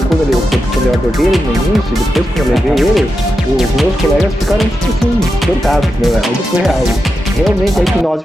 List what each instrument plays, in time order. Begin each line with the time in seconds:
Already playing: synth texture G3 D4
0.02 analog synth bass G1, acid bass G3, closed hi-hat
0.12 acid bass F4, digital synth lead A4, kick, closed hi-hat
0.22 analog synth bass F1, closed hi-hat
0.32 analog synth bass F1, acid bass F3, digital synth lead C5, open hi-hat
0.42 analog synth bass F1, closed hi-hat
0.53 acid bass F3, kick, clap, closed hi-hat
0.63 analog synth bass F1, digital synth lead C5, closed hi-hat
0.73 analog synth bass F1, acid bass F4, clap, open hi-hat
0.83 analog synth bass F1, closed hi-hat
0.93 acid bass F3, kick, closed hi-hat
1.04 analog synth bass F1, closed hi-hat
1.14 analog synth bass F1, acid bass F3, open hi-hat
1.24 analog synth bass F1, digital synth lead A4, closed hi-hat
1.34 acid bass F4, kick, clap, closed hi-hat
1.44 analog synth bass F1, digital synth lead G4, closed hi-hat
1.55 analog synth bass F1, acid bass F3, open hi-hat
1.65 analog synth bass F1, closed hi-hat
1.75 acid bass F3, digital synth lead G4, kick, closed hi-hat
1.85 analog synth bass F1, closed hi-hat
1.95 analog synth bass F1, acid bass F4, digital synth lead A4, open hi-hat
2.06 analog synth bass F1, closed hi-hat
2.16 acid bass F3, kick, clap, closed hi-hat
2.26 analog synth bass F1, digital synth lead A4, closed hi-hat
2.36 analog synth bass F1, acid bass F3, open hi-hat
2.47 analog synth bass F1, closed hi-hat
2.57 acid bass F4, kick, clap, closed hi-hat
2.67 analog synth bass F1, closed hi-hat
2.77 analog synth bass F1, acid bass F3, open hi-hat
2.87 analog synth bass F1, digital synth lead G4, closed hi-hat
2.98 acid bass F3, kick, clap, closed hi-hat
3.08 analog synth bass F1, digital synth lead F4, closed hi-hat
3.18 analog synth bass F1, acid bass F4, open hi-hat
3.28 analog synth bass F1, closed hi-hat
3.38 acid bass F3, digital synth lead F4, kick, closed hi-hat
3.49 analog synth bass F1, closed hi-hat
3.59 analog synth bass F1, acid bass F3, digital synth lead G4, open hi-hat
3.69 analog synth bass F1, closed hi-hat
3.79 acid bass F4, kick, clap, closed hi-hat
3.89 analog synth bass F1, digital synth lead G4, closed hi-hat
4.00 analog synth bass F1, acid bass F3, clap, open hi-hat
4.10 analog synth bass F1, closed hi-hat
4.20 acid bass F3, kick, closed hi-hat
4.30 analog synth bass F1, closed hi-hat
4.40 analog synth bass F1, acid bass F4, open hi-hat
4.51 analog synth bass F1, digital synth lead F4, closed hi-hat
4.61 acid bass F3, kick, clap, closed hi-hat
4.71 analog synth bass F1, digital synth lead E4, closed hi-hat
4.81 analog synth bass F1, acid bass F3, open hi-hat
4.91 analog synth bass F1, closed hi-hat
5.02 digital synth lead F4, acid bass F4, kick, closed hi-hat
5.12 analog synth bass F1, closed hi-hat
5.22 analog synth bass F1, acid bass F3, digital synth lead G4, open hi-hat
5.32 analog synth bass F1, closed hi-hat
5.42 acid bass F3, kick, clap, closed hi-hat
5.53 analog synth bass F1, digital synth lead G4, closed hi-hat
5.63 analog synth bass F1, acid bass F4, open hi-hat
5.73 analog synth bass F1, closed hi-hat
5.83 acid bass F3, kick, clap, closed hi-hat
5.93 analog synth bass F1, closed hi-hat
6.04 analog synth bass F1, acid bass E3, open hi-hat
6.14 analog synth bass F1, digital synth lead B4, closed hi-hat
6.24 acid bass C4, clap, closed hi-hat
6.34 acid bass A3, digital synth lead C5, closed hi-hat
6.44 acid bass A3, open hi-hat
6.55 acid bass F3, closed hi-hat
6.65 acid bass G3, synth texture G3 D4, kick, closed hi-hat, crash
6.75 analog synth bass G1, closed hi-hat
6.85 analog synth bass G1, acid bass G3, open hi-hat
6.96 analog synth bass G1, closed hi-hat
7.06 acid bass G4, kick, clap, closed hi-hat
7.16 analog synth bass G1, closed hi-hat
7.26 analog synth bass G1, acid bass G3, clap, open hi-hat
7.36 analog synth bass G1, closed hi-hat
7.47 acid bass G3, kick, closed hi-hat
7.57 analog synth bass G1, closed hi-hat
7.67 analog synth bass G1, acid bass G4, open hi-hat
7.77 analog synth bass G1, closed hi-hat
7.87 acid bass G3, wobble bass B3, kick, clap, closed hi-hat
7.98 analog synth bass G1, closed hi-hat